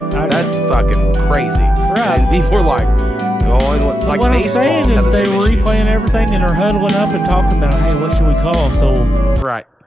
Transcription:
0.00 0.22 E3 medium
0.00 1.14 E3 medium
0.00 0.23 G3 medium
0.00 0.23 B3 medium
0.00 0.23 D4 medium
0.00 0.31 D4 medium
0.00 0.11 G4 medium
0.00 0.27 G4 medium
0.00 2.76 G4 medium
0.00 0.28 D5 loud
0.00 2.75 E5 medium
0.00 6.03 B5 medium
0.00 2.75 D6 medium
0.11 0.20 G1 soft
0.11 1.35 G4 medium
0.11 closed hi-hat medium
0.31 1.77 E3 medium
0.31 1.78 G3 medium
0.31 1.78 B3 medium
0.31 0.72 D4 medium
0.31 1.78 D4 medium
0.31 1.79 G4 medium
0.31 1.11 D5 loud
0.31 snare loud
0.31 closed hi-hat medium
0.53 0.93 B4 medium
0.53 closed hi-hat medium
0.73 1.35 G1 loud
0.73 1.54 D4 medium
0.73 closed hi-hat medium
0.93 2.17 B4 medium
0.93 closed hi-hat medium
1.14 3.84 E3 medium
1.14 1.58 F#5 loud
1.14 closed hi-hat medium
1.34 1.76 G4 medium
1.34 closed hi-hat medium
1.55 1.86 G1 medium
1.55 1.96 D4 medium
1.55 2.81 G5 loud
1.55 kick medium
1.55 closed hi-hat medium
1.76 3.02 G4 medium
1.96 2.37 D4 medium
1.96 snare loud
1.96 closed hi-hat medium
2.17 2.32 B1 medium
2.17 2.58 B4 medium
2.17 kick medium
2.17 closed hi-hat medium
2.37 2.68 G1 medium
2.37 2.87 D4 medium
2.58 3.02 B4 medium
2.77 3.09 A1 loud
2.77 4.41 A2 medium
2.77 6.04 G3 medium
2.77 3.51 A3 medium
2.77 3.52 B3 medium
2.77 3.52 C#4 medium
2.77 3.51 F#4 medium
2.77 3.52 G4 medium
2.77 6.04 F#5 medium
2.77 3.64 F#5 loud
2.77 6.04 C#6 medium
2.77 kick loud
2.77 closed hi-hat medium
2.99 3.39 C#4 medium
2.99 closed hi-hat soft
3.19 3.60 G3 medium
3.19 closed hi-hat medium
3.40 3.87 A1 loud
3.40 4.62 C#4 medium
3.40 kick loud
3.40 closed hi-hat medium
3.60 4.01 G3 medium
3.60 5.06 A3 medium
3.60 5.07 B3 medium
3.60 5.07 C#4 medium
3.60 5.06 F#4 medium
3.60 5.07 G4 medium
3.60 4.44 E5 loud
3.60 snare loud
3.60 closed hi-hat medium
3.81 4.21 F#4 medium
3.81 closed hi-hat medium
4.01 4.10 B1 medium
4.01 4.83 G3 medium
4.01 closed hi-hat medium
4.22 4.38 B1 loud
4.22 5.44 F#4 medium
4.22 closed hi-hat medium
4.43 6.15 A2 medium
4.43 4.86 C#5 loud
4.43 closed hi-hat medium
4.63 5.03 C#4 medium
4.63 closed hi-hat soft
4.84 5.15 A1 loud
4.84 5.25 G3 medium
4.84 5.67 B4 medium
4.84 closed hi-hat medium
5.04 6.15 C#4 medium
5.25 5.66 G3 medium
5.25 snare loud
5.25 closed hi-hat medium
5.45 5.61 C#2 medium
5.45 5.86 F#4 medium
5.45 kick loud
5.45 closed hi-hat soft
5.66 5.97 F#1 medium
5.66 6.07 G3 medium
5.66 open hi-hat medium
5.87 6.16 F#4 medium
6.06 6.54 E1 loud
6.06 6.80 E3 medium
6.06 7.71 E3 medium
6.06 6.81 G3 medium
6.06 6.80 G#3 medium
6.06 6.80 C4 medium
6.06 6.81 D4 medium
6.06 8.51 E4 medium
6.06 8.52 E5 medium
6.06 6.92 G#5 loud
6.06 8.52 C6 medium
6.06 9.33 D6 medium
6.06 kick loud
6.06 closed hi-hat medium
6.28 6.69 D4 medium
6.28 closed hi-hat soft
6.48 6.89 C4 medium
6.48 closed hi-hat medium
6.69 6.77 G1 medium
6.69 7.91 D4 medium
6.69 closed hi-hat medium
6.88 8.35 E3 medium
6.88 8.35 G#3 medium
6.88 7.30 C4 medium
6.88 8.35 C4 medium
6.88 8.36 D4 medium
6.88 8.36 A#4 medium
6.88 7.72 G5 loud
6.88 snare loud
6.88 closed hi-hat medium
7.10 7.50 G#4 medium
7.10 closed hi-hat medium
7.30 7.92 G1 loud
7.30 8.12 C4 medium
7.30 closed hi-hat medium
7.51 8.62 G#4 medium
7.51 closed hi-hat medium
7.72 8.62 E3 medium
7.72 8.56 E5 loud
7.72 closed hi-hat medium
7.92 8.32 D4 medium
7.92 closed hi-hat medium
8.13 8.44 G1 loud
8.13 8.62 C4 medium
8.13 kick medium
8.13 closed hi-hat medium
8.34 8.62 D4 medium
8.52 8.69 A#1 loud
8.52 9.36 A#2 medium
8.52 9.26 F3 medium
8.52 9.26 A#3 medium
8.52 9.27 C4 medium
8.52 8.61 C#4 medium
8.52 9.27 G#4 medium
8.52 9.17 D5 medium
8.52 snare loud
8.52 closed hi-hat medium
8.61 9.30 D4 medium
8.74 8.90 G1 medium
8.74 9.14 D4 medium
8.74 kick medium
8.74 closed hi-hat soft
8.95 9.38 G1 loud
8.95 9.42 G#3 medium
9.16 9.42 D4 medium
9.16 9.42 C#5 medium
9.35 9.42 A1 loud
9.35 9.42 A2 medium
9.35 9.42 G3 medium
9.35 9.42 B3 medium
9.35 9.42 C#4 medium
9.35 9.42 F#4 medium
9.35 9.42 A4 medium
9.35 kick loud
9.35 closed hi-hat medium

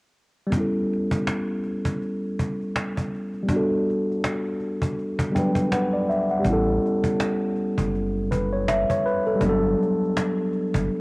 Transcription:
0.46 3.42 G3 medium
0.46 3.43 B3 medium
0.52 3.45 C#4 medium
0.52 cajon bass medium
0.57 3.47 E4 medium
0.57 3.48 A4 medium
0.93 cajon slap soft
1.11 cajon bass medium
1.27 cajon slap loud
1.64 cajon slap soft
1.85 cajon bass medium
2.02 cajon slap soft
2.39 cajon bass medium
2.61 cajon slap soft
2.76 cajon slap loud
2.97 cajon bass medium
3.15 cajon slap soft
3.34 cajon slap soft
3.43 5.27 G3 medium
3.43 5.29 B3 medium
3.48 5.31 D4 medium
3.48 cajon bass medium
3.53 5.32 F#4 medium
3.53 5.34 A4 medium
3.90 cajon slap soft
4.12 cajon slap soft
4.24 cajon slap loud
4.60 cajon slap soft
4.82 cajon bass medium
4.99 cajon slap soft
5.19 cajon bass loud
5.31 6.38 G3 medium
5.31 6.42 B3 soft
5.31 6.46 D4 soft
5.31 5.69 G5 medium
5.36 6.46 F#3 soft
5.36 5.71 B4 medium
5.36 cajon bass medium
5.55 cajon bass medium
5.72 5.92 B4 medium
5.72 6.06 F#5 medium
5.72 cajon slap loud
5.92 6.08 D5 medium
5.92 cajon slap soft
6.09 6.43 E5 medium
6.09 cajon slap soft
6.30 6.65 F#5 medium
6.30 cajon slap soft
6.39 8.24 G3 medium
6.39 8.25 B3 medium
6.44 6.79 A1 loud
6.44 8.27 C#4 medium
6.44 cajon bass medium
6.49 8.29 E4 medium
6.49 8.30 A4 medium
6.86 cajon slap soft
7.04 cajon bass medium
7.20 cajon slap loud
7.56 cajon slap soft
7.78 8.85 F#1 medium
7.78 cajon bass medium
7.95 cajon slap soft
8.31 8.51 B4 medium
8.31 cajon bass medium
8.53 8.67 C#5 medium
8.53 cajon slap soft
8.68 8.88 E5 medium
8.68 cajon slap loud
8.90 9.04 C#5 medium
8.90 cajon bass medium
9.06 9.25 B4 medium
9.06 cajon slap soft
9.26 9.48 A4 medium
9.26 cajon slap soft
9.35 11.00 G3 medium
9.35 9.48 A#3 medium
9.41 9.75 G1 loud
9.41 11.00 D4 medium
9.41 cajon bass medium
9.46 11.00 F#3 medium
9.46 11.00 B3 medium
9.46 11.00 A4 medium
9.83 cajon slap soft
10.04 cajon slap soft
10.17 cajon slap loud
10.38 cajon slap soft
10.53 cajon slap soft
10.74 10.89 F#1 medium
10.74 cajon bass medium

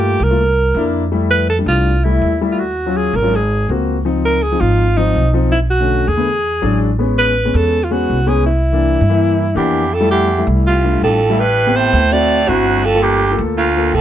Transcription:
0.00 0.14 G2 medium
0.00 0.18 A3 medium
0.00 0.19 A#3 medium
0.00 0.19 F4 medium
0.00 0.24 G4 medium
0.20 0.71 C2 medium
0.20 0.95 A#4 medium
0.30 0.39 A3 medium
0.30 0.39 A#3 medium
0.30 0.39 F4 medium
0.74 1.61 F2 medium
0.74 1.01 A#3 medium
0.74 1.02 D4 medium
0.74 1.02 E4 medium
1.12 1.44 G3 medium
1.12 1.44 A3 medium
1.12 1.44 E4 medium
1.31 1.48 B4 medium
1.50 1.58 A4 medium
1.59 1.90 G3 medium
1.59 1.91 A3 medium
1.59 1.91 D4 medium
1.66 2.18 C2 medium
1.66 2.06 F4 medium
2.04 2.30 G3 medium
2.04 2.30 A3 medium
2.04 2.41 E4 medium
2.04 2.31 E4 medium
2.22 3.08 D#2 medium
2.41 2.59 G3 medium
2.41 2.59 A3 medium
2.41 2.60 E4 medium
2.52 2.61 F4 medium
2.59 2.98 F#4 medium
2.86 3.12 F#3 medium
2.86 3.12 C#4 medium
2.86 3.12 F4 medium
2.97 3.17 G#4 medium
3.14 3.65 G#1 medium
3.14 3.37 A#4 medium
3.22 3.32 F#3 medium
3.22 3.32 C#4 medium
3.22 3.32 F4 medium
3.36 3.71 G#4 medium
3.69 4.55 C#2 medium
3.69 3.95 A#3 medium
3.69 3.95 C4 medium
3.69 3.95 F#4 medium
4.05 4.37 F3 medium
4.05 4.37 C4 medium
4.05 4.38 D#4 medium
4.25 4.44 A#4 medium
4.43 4.62 G#4 medium
4.52 4.84 F3 medium
4.52 4.84 C4 medium
4.52 4.84 D#4 medium
4.60 5.12 G#1 medium
4.60 4.98 F4 medium
4.97 5.23 F3 medium
4.97 5.23 C4 medium
4.97 5.34 D#4 medium
4.97 5.24 D#4 medium
5.15 6.01 B1 medium
5.33 5.52 F3 medium
5.33 5.52 C4 medium
5.33 5.53 D#4 medium
5.52 5.60 E4 medium
5.70 6.09 F#4 medium
5.80 6.05 D3 medium
5.80 6.06 A3 medium
5.80 6.06 C#4 medium
6.07 6.58 E2 medium
6.07 6.81 G#4 medium
6.17 6.26 D3 medium
6.17 6.26 A3 medium
6.17 6.26 B3 medium
6.62 7.48 A1 medium
6.62 6.88 F#3 medium
6.62 6.88 G#3 medium
6.62 6.88 D4 medium
6.99 7.31 G#3 medium
6.99 7.31 B3 medium
6.99 7.31 C#4 medium
7.18 7.58 B4 medium
7.45 7.77 G#3 medium
7.45 7.77 B3 medium
7.45 7.77 C#4 medium
7.54 8.05 E2 medium
7.54 7.85 A4 loud
7.84 7.93 F4 medium
7.90 8.16 G#3 medium
7.90 8.17 B3 medium
7.90 8.17 C#4 medium
7.90 8.30 F#4 medium
8.10 8.95 C2 medium
8.26 8.45 G#3 medium
8.26 8.45 B3 medium
8.26 8.46 C#4 medium
8.26 8.46 G#4 medium
8.46 9.52 E4 medium
8.73 8.99 E3 medium
8.73 8.99 A#3 medium
8.73 8.99 D4 medium
9.01 9.52 G2 medium
9.09 9.42 E3 medium
9.09 9.42 A#3 medium
9.09 9.42 E4 medium
9.55 9.96 E2 medium
9.55 10.41 F2 medium
9.55 9.81 E3 medium
9.55 9.81 A#3 medium
9.55 9.81 D4 medium
9.55 9.95 G4 medium
9.93 10.11 F2 medium
9.93 10.10 A4 medium
10.00 10.27 G3 medium
10.00 10.27 A3 medium
10.00 10.27 E4 medium
10.11 10.45 E2 medium
10.11 10.45 G4 medium
10.38 10.70 G3 medium
10.38 10.70 A3 medium
10.38 10.71 E4 medium
10.47 10.98 C2 medium
10.67 11.00 C2 medium
10.67 11.00 F4 medium
10.85 11.16 G3 medium
10.85 11.16 A3 medium
10.85 11.16 D4 medium
11.02 11.88 A1 medium
11.02 11.40 F2 medium
11.02 11.41 A4 medium
11.30 11.39 G3 medium
11.30 11.39 A3 medium
11.30 11.39 E4 medium
11.39 11.77 G2 medium
11.39 11.78 B4 medium
11.67 11.99 B3 medium
11.67 11.99 C4 medium
11.67 11.99 G4 medium
11.76 12.13 A2 medium
11.76 12.14 C5 medium
11.93 12.44 D2 medium
12.11 12.51 A2 medium
12.11 12.37 C4 medium
12.11 12.38 E4 medium
12.11 12.38 F#4 medium
12.11 12.50 D5 loud
12.48 13.34 G1 medium
12.48 12.86 D2 medium
12.48 12.81 C4 medium
12.48 12.81 E4 medium
12.48 12.87 F#4 medium
12.48 12.81 F#4 medium
12.84 13.04 F2 medium
12.84 13.04 A4 medium
12.94 13.20 A#3 medium
12.94 13.20 F4 medium
12.94 13.20 A4 medium
13.03 13.40 D2 medium
13.03 13.40 G4 medium
13.31 13.63 A#3 medium
13.31 13.63 F4 medium
13.31 13.63 A4 medium
13.38 13.90 D2 loud
13.58 13.95 D2 medium
13.58 13.97 F4 medium
13.77 14.00 A#3 medium
13.77 14.00 F4 medium
13.77 14.00 A4 medium
13.94 14.00 C2 medium
13.94 14.00 F2 medium
13.94 14.00 A4 medium

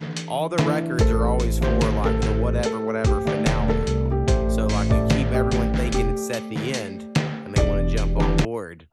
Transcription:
0.00 0.54 E3 medium
0.00 0.54 D4 medium
0.00 0.55 A4 medium
0.17 closed hi-hat medium
0.58 0.69 E3 medium
0.58 0.69 D4 medium
0.58 0.69 E4 medium
0.58 snare loud
0.58 closed hi-hat medium
0.99 2.60 A1 loud
0.99 1.57 A3 medium
0.99 1.57 G4 medium
0.99 1.37 A4 medium
0.99 1.58 C5 medium
0.99 kick loud
0.99 closed hi-hat medium
1.40 closed hi-hat medium
1.61 3.21 A3 medium
1.61 3.21 G4 medium
1.61 3.22 C5 medium
1.61 snare soft
1.81 snare loud
1.81 closed hi-hat medium
2.04 2.59 A4 medium
2.04 snare soft
2.22 snare soft
2.22 closed hi-hat medium
2.63 3.02 A4 medium
2.63 closed hi-hat medium
3.04 3.62 G4 medium
3.04 kick medium
3.04 closed hi-hat medium
3.25 4.23 A3 medium
3.25 4.23 G4 medium
3.25 4.24 D5 medium
3.25 snare medium
3.46 3.82 E1 medium
3.46 snare loud
3.46 closed hi-hat medium
3.68 4.05 A4 medium
3.68 snare soft
3.87 4.23 C2 medium
3.87 closed hi-hat medium
4.11 4.65 G4 medium
4.27 5.48 A1 loud
4.27 4.85 A3 medium
4.27 4.86 G4 medium
4.27 4.86 C5 loud
4.27 kick loud
4.27 closed hi-hat medium
4.69 open hi-hat medium
4.89 7.51 A3 medium
4.89 7.52 G4 medium
4.89 7.52 D5 medium
4.89 kick medium
5.10 snare loud
5.10 closed hi-hat medium
5.34 5.88 G4 medium
5.51 5.88 A1 medium
5.51 snare soft
5.51 closed hi-hat medium
5.74 snare soft
5.92 6.12 E1 loud
5.92 6.50 G4 medium
5.92 closed hi-hat medium
6.33 closed hi-hat medium
6.56 snare soft
6.74 closed hi-hat medium
7.15 snare loud
7.15 closed hi-hat medium
7.56 8.45 E1 loud
7.56 8.14 E3 medium
7.56 8.14 D4 medium
7.56 8.15 G4 medium
7.56 7.95 D5 loud
7.56 kick loud
7.56 closed hi-hat medium
7.97 closed hi-hat medium
8.18 8.45 E3 medium
8.18 8.45 D4 medium
8.18 8.45 G4 loud
8.18 snare medium
8.38 snare loud
8.38 closed hi-hat medium

